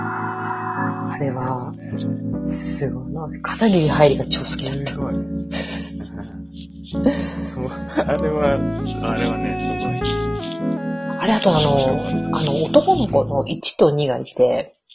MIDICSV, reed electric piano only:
0, 0, Header, 1, 2, 480
1, 0, Start_track
1, 0, Key_signature, 3, "major"
1, 0, Tempo, 769231
1, 1437, Time_signature, 4, 2, 24, 8
1, 8492, End_track
2, 0, Start_track
2, 0, Title_t, "Reed electric piano"
2, 0, Program_c, 0, 4
2, 0, Control_c, 0, 64, 127
2, 0, Note_on_c, 0, 45, 66
2, 0, Note_on_c, 0, 52, 64
2, 0, Note_on_c, 0, 57, 57
2, 0, Note_on_c, 0, 59, 56
2, 0, Note_on_c, 0, 61, 65
2, 0, Note_on_c, 0, 64, 70
2, 374, Note_off_c, 0, 45, 0
2, 377, Note_off_c, 0, 52, 0
2, 380, Note_off_c, 0, 57, 0
2, 382, Note_off_c, 0, 59, 0
2, 385, Note_off_c, 0, 64, 0
2, 462, Note_on_c, 0, 45, 57
2, 468, Note_on_c, 0, 52, 60
2, 474, Note_on_c, 0, 56, 55
2, 479, Note_on_c, 0, 59, 52
2, 483, Note_off_c, 0, 61, 0
2, 483, Note_on_c, 0, 61, 74
2, 1118, Note_off_c, 0, 45, 0
2, 1121, Note_off_c, 0, 52, 0
2, 1124, Note_off_c, 0, 56, 0
2, 1127, Note_off_c, 0, 59, 0
2, 1129, Note_off_c, 0, 61, 0
2, 1196, Note_on_c, 0, 45, 71
2, 1201, Note_on_c, 0, 52, 74
2, 1205, Note_on_c, 0, 56, 68
2, 1212, Note_on_c, 0, 59, 75
2, 1217, Note_on_c, 0, 61, 78
2, 1413, Note_off_c, 0, 45, 0
2, 1415, Note_off_c, 0, 52, 0
2, 1417, Note_off_c, 0, 56, 0
2, 1421, Note_off_c, 0, 59, 0
2, 1423, Note_off_c, 0, 61, 0
2, 1445, Control_c, 0, 64, 0
2, 1445, Note_on_c, 0, 36, 76
2, 1451, Note_on_c, 0, 52, 70
2, 1456, Note_on_c, 0, 55, 76
2, 1461, Note_on_c, 0, 59, 72
2, 1467, Note_on_c, 0, 62, 93
2, 1568, Control_c, 0, 64, 127
2, 2306, Note_off_c, 0, 36, 0
2, 2309, Note_off_c, 0, 52, 0
2, 2311, Note_off_c, 0, 55, 0
2, 2314, Note_off_c, 0, 59, 0
2, 2317, Note_off_c, 0, 62, 0
2, 2392, Note_on_c, 0, 36, 80
2, 2398, Note_on_c, 0, 51, 64
2, 2403, Note_on_c, 0, 55, 75
2, 2409, Note_on_c, 0, 59, 72
2, 2415, Note_on_c, 0, 62, 75
2, 2439, Note_on_c, 0, 52, 73
2, 2445, Note_off_c, 0, 51, 0
2, 3043, Note_off_c, 0, 36, 0
2, 3049, Note_off_c, 0, 55, 0
2, 3052, Note_off_c, 0, 59, 0
2, 3054, Note_off_c, 0, 62, 0
2, 3067, Note_off_c, 0, 52, 0
2, 3108, Note_on_c, 0, 38, 80
2, 3114, Note_on_c, 0, 52, 69
2, 3121, Note_on_c, 0, 54, 79
2, 3126, Note_on_c, 0, 57, 82
2, 3127, Control_c, 0, 64, 0
2, 3130, Note_on_c, 0, 61, 101
2, 3235, Control_c, 0, 64, 127
2, 3978, Note_off_c, 0, 38, 0
2, 3980, Note_off_c, 0, 52, 0
2, 3984, Note_off_c, 0, 54, 0
2, 3986, Note_off_c, 0, 57, 0
2, 3988, Note_off_c, 0, 61, 0
2, 4312, Note_on_c, 0, 38, 72
2, 4317, Note_on_c, 0, 52, 71
2, 4323, Note_on_c, 0, 54, 64
2, 4329, Note_on_c, 0, 57, 66
2, 4334, Note_on_c, 0, 61, 86
2, 4963, Note_off_c, 0, 38, 0
2, 4966, Note_off_c, 0, 52, 0
2, 4969, Note_off_c, 0, 54, 0
2, 4972, Note_off_c, 0, 57, 0
2, 4974, Note_off_c, 0, 61, 0
2, 5027, Note_on_c, 0, 38, 75
2, 5033, Note_on_c, 0, 52, 68
2, 5038, Note_on_c, 0, 54, 67
2, 5043, Note_on_c, 0, 57, 58
2, 5047, Note_on_c, 0, 73, 93
2, 5249, Note_off_c, 0, 38, 0
2, 5251, Note_off_c, 0, 52, 0
2, 5254, Note_off_c, 0, 54, 0
2, 5256, Note_off_c, 0, 57, 0
2, 5259, Note_off_c, 0, 73, 0
2, 5269, Note_on_c, 0, 52, 70
2, 5275, Note_on_c, 0, 56, 64
2, 5284, Note_on_c, 0, 59, 63
2, 5286, Control_c, 0, 64, 0
2, 5290, Note_on_c, 0, 61, 77
2, 5412, Control_c, 0, 64, 127
2, 5603, Note_off_c, 0, 52, 0
2, 5606, Note_off_c, 0, 56, 0
2, 5610, Note_off_c, 0, 59, 0
2, 5614, Note_off_c, 0, 61, 0
2, 5661, Note_on_c, 0, 52, 62
2, 5667, Note_on_c, 0, 56, 67
2, 5675, Note_on_c, 0, 59, 70
2, 5683, Note_on_c, 0, 60, 53
2, 5704, Note_off_c, 0, 60, 0
2, 5721, Note_on_c, 0, 61, 76
2, 6486, Note_off_c, 0, 52, 0
2, 6489, Note_off_c, 0, 56, 0
2, 6492, Note_off_c, 0, 59, 0
2, 6516, Note_off_c, 0, 61, 0
2, 6608, Note_on_c, 0, 52, 64
2, 6614, Note_on_c, 0, 56, 64
2, 6622, Note_on_c, 0, 59, 73
2, 6629, Note_on_c, 0, 61, 73
2, 7133, Note_off_c, 0, 52, 0
2, 7136, Note_off_c, 0, 56, 0
2, 7140, Note_off_c, 0, 59, 0
2, 7144, Note_off_c, 0, 61, 0
2, 7184, Note_on_c, 0, 52, 74
2, 7191, Note_on_c, 0, 56, 57
2, 7199, Note_on_c, 0, 59, 61
2, 7205, Note_on_c, 0, 61, 68
2, 7521, Note_off_c, 0, 52, 0
2, 7524, Note_off_c, 0, 56, 0
2, 7528, Note_off_c, 0, 59, 0
2, 7531, Note_off_c, 0, 61, 0
2, 7562, Note_on_c, 0, 52, 70
2, 7569, Note_on_c, 0, 56, 62
2, 7578, Note_on_c, 0, 59, 62
2, 7585, Note_on_c, 0, 64, 76
2, 8396, Note_off_c, 0, 52, 0
2, 8399, Note_off_c, 0, 56, 0
2, 8404, Note_off_c, 0, 59, 0
2, 8407, Note_off_c, 0, 64, 0
2, 8492, End_track
0, 0, End_of_file